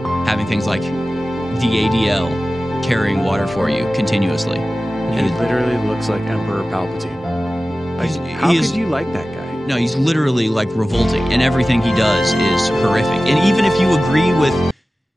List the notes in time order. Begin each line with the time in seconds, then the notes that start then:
Already playing: C3 C4 A4 C5
0.04 F1 F2 C4 A4 C5 C6
0.27 C4
0.33 C5
0.47 C3
0.63 A4
0.70 A4
0.92 C3 C4
1.15 A4
1.22 C5
1.37 C3
1.52 A4
1.60 A4
1.81 C3 A5
2.05 A4
2.12 C5
2.27 C3
2.41 A4
2.49 A4
2.71 C3 C4 A5
2.94 A4
3.02 C5
3.15 C3 F5
3.31 A4
3.38 A4 D5
3.59 A1 A2 C4 A4 C5
3.82 A4
3.90 C5
4.05 E3
4.20 A4
4.28 A4
4.49 E3 C4
4.72 A4
4.81 C5
4.95 E3
5.11 A4
5.18 A4
5.39 E3 E5
5.63 A4
5.71 C5
5.85 E3
6.02 A4
6.10 A4
6.32 E3 C4
6.54 A4
6.63 C5
6.77 E3
6.93 A4
7.00 A4
7.24 F1 F2 C4 A4 C5 F5
7.47 A4
7.56 C5
7.70 C3
7.87 A4
7.92 A4
8.15 C3 C4
8.38 A4
8.49 C5
8.62 C3
8.79 A4
8.85 A4
9.07 C3
9.30 A4
9.40 C5
9.52 C3
9.69 A4
9.77 A4
9.99 C3 C4
10.22 A4
10.31 C5
10.45 C3
10.62 A4
10.68 A4
10.90 F1 F2 A3 C4 F4, concert bass drum, crash
11.14 F3 C4 A4
11.37 A3 C4 F4 A4
11.59 F3 C4 A4 C5
11.80 F1 F2 A3 F4 C5 F5 C6
11.84 A3
12.03 F3 C4 A4 A5
12.26 A3 C4 F4 F5
12.50 F3 C4 A4
12.71 F1 F2 C3 A3 F4 A4 A5
12.94 F3 C4 A4
13.16 A3 C4 F4 A4
13.38 C4 A4 C5
13.42 F3 C4
13.59 F1 F2 A3 F4 C5
13.63 A3 F5
13.81 C4 A4 A5
13.86 F3 C4
14.03 A3 C4 F4
14.08 A3 F5
14.26 C4 A4 C5
14.30 F3 C4
14.46 F2 A3 F4
14.51 F1 F2 A3 C4 F4 G4 G5